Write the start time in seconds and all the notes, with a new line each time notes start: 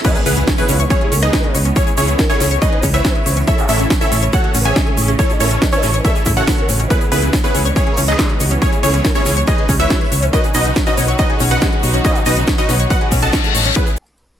0.04 C#3 E3 G#3 B3 C#4 E4 G#4 B4, kick, closed hi-hat, crash, impact, shaker
0.15 G#4, closed hi-hat, shaker
0.26 C#2 B3 C#4 E4 G#4 B4, open hi-hat, shaker
0.37 C#3, closed hi-hat, shaker
0.47 C#4, kick, snare, closed hi-hat, shaker
0.58 B3 C#4 E4 G#4 B4, closed hi-hat, shaker
0.69 C#2 C#4, open hi-hat, shaker
0.80 C#5, closed hi-hat, shaker
0.90 C#4 E4 G#4 C#5, kick, closed hi-hat, shaker
1.01 G#4, closed hi-hat
1.12 C#2 C#4, open hi-hat, shaker
1.22 C#3 D#4 G#4 B4 D#5, closed hi-hat, shaker
1.33 C#4, kick, snare, closed hi-hat, shaker
1.44 G#3, closed hi-hat
1.55 C#2 C#5, open hi-hat, shaker
1.65 C#4, closed hi-hat, shaker
1.76 C#4 E4 G#4 C#5, kick, closed hi-hat, shaker
1.87 G#4, closed hi-hat, shaker
1.97 C#2 C#4 E4 G#4 C#5, open hi-hat, shaker
2.08 C#3, closed hi-hat, shaker
2.19 C#4, kick, snare, closed hi-hat, shaker
2.30 C#4 E4 G#4 C#5, closed hi-hat, shaker
2.40 C#2 C#4, snare, open hi-hat, shaker
2.51 C#5, closed hi-hat, shaker
2.62 C#4 D#4 G#4 B4 D#5, kick, closed hi-hat, shaker
2.72 G#4, closed hi-hat
2.83 C#2 C#4, kick, open hi-hat, shaker
2.94 C#3 E4 B4 C#5 E5, closed hi-hat, shaker
3.05 C#4, kick, snare, closed hi-hat, shaker
3.15 G#3, closed hi-hat
3.26 C#2 C#5, open hi-hat, shaker
3.37 C#4, closed hi-hat, shaker
3.47 A2 C#4 E4 A4 C#5 E5, kick, closed hi-hat, shaker
3.58 G#4, closed hi-hat, shaker
3.68 A1 C#4 E4 A4 C#5 E5, open hi-hat, shaker
3.80 C#3, closed hi-hat, shaker
3.90 C#4, kick, snare, closed hi-hat, shaker
4.01 C#4 E4 A4 C#5 E5, closed hi-hat, shaker
4.12 A1 C#4, open hi-hat, shaker
4.22 C#5, closed hi-hat, shaker
4.33 C#4 F#4 A4 C#5 F#5, kick, closed hi-hat, shaker
4.44 G#4, closed hi-hat
4.54 A1 C#4, open hi-hat, shaker
4.65 C#3 G#4 C#5 E5 G#5, closed hi-hat, shaker
4.76 C#4, kick, snare, closed hi-hat, shaker
4.87 G#3, closed hi-hat
4.97 A1 C#5, open hi-hat, shaker
5.08 C#4, closed hi-hat, shaker
5.19 C#4 E4 A4 C#5, kick, closed hi-hat, shaker
5.30 G#4, closed hi-hat, shaker
5.40 A1 C#4 E4 A4 C#5, open hi-hat, shaker
5.50 C#3, closed hi-hat, shaker
5.62 C#4, kick, snare, closed hi-hat, shaker
5.72 C#4 E4 A4 C#5, closed hi-hat, shaker
5.83 A1 C#4, snare, open hi-hat, shaker
5.94 C#5, closed hi-hat, shaker
6.05 C#4 E4 A4 C#5 E5, kick, closed hi-hat, shaker
6.15 G#4, closed hi-hat, shaker
6.25 A1 E4, kick, open hi-hat, shaker
6.37 E4 F#4 A4 C#5 F#5, closed hi-hat, shaker
6.47 B3, kick, snare, closed hi-hat, shaker
6.58 C#4, closed hi-hat
6.69 A1 C#4, open hi-hat, shaker
6.80 C#4, closed hi-hat, shaker
6.90 E3 G#3 B3 C#4 E4 G#4 B4, kick, closed hi-hat, shaker
7.01 G#4, closed hi-hat, shaker
7.12 C#2 B3 C#4 E4 G#4 B4, open hi-hat, shaker
7.22 C#3, closed hi-hat, shaker
7.33 C#4, kick, snare, closed hi-hat, shaker
7.44 B3 C#4 E4 G#4 B4, closed hi-hat, shaker
7.55 C#2 C#4, open hi-hat, shaker
7.65 C#5, closed hi-hat, shaker
7.76 C#4 E4 G#4 C#5, kick, closed hi-hat, shaker
7.87 G#4, closed hi-hat
7.97 C#2 C#4, open hi-hat, shaker
8.08 C#3 D#4 G#4 B4 D#5, closed hi-hat, shaker
8.19 C#4, kick, snare, closed hi-hat, shaker
8.30 G#3, closed hi-hat
8.40 C#2 C#5, open hi-hat, shaker
8.51 C#4, closed hi-hat, shaker
8.62 C#4 E4 G#4 C#5, kick, closed hi-hat, shaker
8.72 G#4, closed hi-hat, shaker
8.83 C#2 C#4 E4 G#4 C#5, open hi-hat, shaker
8.93 C#3, closed hi-hat, shaker
9.04 C#4, kick, snare, closed hi-hat, shaker
9.15 C#4 E4 G#4 C#5, closed hi-hat, shaker
9.25 C#2 C#4, snare, open hi-hat, shaker
9.37 C#5, closed hi-hat, shaker
9.47 C#4 D#4 G#4 B4 D#5, kick, closed hi-hat, shaker
9.58 G#4, closed hi-hat
9.69 C#2 C#4, kick, open hi-hat, shaker
9.80 C#3 E4 B4 C#5 E5, closed hi-hat, shaker
9.90 C#4, kick, snare, closed hi-hat, shaker
10.01 G#3, closed hi-hat
10.12 C#2 C#5, open hi-hat, shaker
10.22 C#4, closed hi-hat, shaker
10.33 B2 D#3 F#3 C#4 D#4 F#4 B4 D#5, kick, closed hi-hat, shaker
10.44 G#4, closed hi-hat, shaker
10.54 B1 C#4 D#4 F#4 B4 D#5, open hi-hat, shaker
10.65 C#3, closed hi-hat, shaker
10.76 C#4, kick, snare, closed hi-hat, shaker
10.87 C#4 D#4 F#4 B4 D#5, closed hi-hat, shaker
10.97 B1 C#4, open hi-hat, shaker
11.08 C#5, closed hi-hat, shaker
11.18 C#4 D#4 F#4 B4 D#5, kick, closed hi-hat, shaker
11.30 G#4, closed hi-hat
11.40 B1 C#4, open hi-hat, shaker
11.51 C#3 F#4 B4 D#5 F#5, closed hi-hat, shaker
11.61 C#4, kick, snare, closed hi-hat, shaker
11.72 G#3, closed hi-hat
11.83 B1 C#5, open hi-hat, shaker
11.94 C#4, closed hi-hat, shaker
12.05 C#4 D#4 F#4 B4 D#5, kick, closed hi-hat, shaker
12.15 G#4, closed hi-hat, shaker
12.26 B1 C#4 D#4 F#4 B4 D#5, open hi-hat, shaker
12.37 C#3, closed hi-hat, shaker
12.47 C#4, kick, snare, closed hi-hat, shaker
12.58 C#4 D#4 F#4 B4 D#5, closed hi-hat, shaker
12.69 B1 C#4, snare, open hi-hat, shaker
12.79 C#5, closed hi-hat, shaker
12.90 C#4 F#4 B4 D#5 F#5, kick, closed hi-hat, reverse cymbal, shaker
13.01 G#4, closed hi-hat
13.12 B1 C#4, kick, open hi-hat, shaker
13.22 C#3 A4 D#5 F#5 A5, closed hi-hat, shaker
13.33 C#4, kick, snare, closed hi-hat, shaker
13.44 G#3, closed hi-hat, shaker
13.55 A1 C#5, open hi-hat, shaker
13.65 C#4, closed hi-hat, shaker
13.76 C#3 E3 G#3 B3 C#4 E4 G#4 B4, kick, closed hi-hat, shaker
13.87 G#4, closed hi-hat, shaker